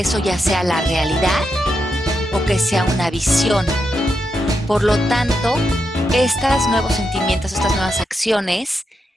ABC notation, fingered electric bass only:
X:1
M:4/4
L:1/8
Q:"Swing" 1/4=149
K:Amix
V:1 name="Fingered electric bass" clef=bass
D,, D,, F,,2 =C,, C,, D,, D,, | D,, D,, D,, D,, A,, A,, B,, G,,, | A,,, A,,, C,,2 G,,, G,,, A,,, A,,, | A,,, A,,, A,,, A,,, E,, E,, F,, F,,, |
E,,, E,,, ^G,,,2 D,, D,, E,,, E,,, |]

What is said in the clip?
eso ya sea la realidad o que sea una visión. Por lo tanto, estos nuevos sentimientos, estas nuevas acciones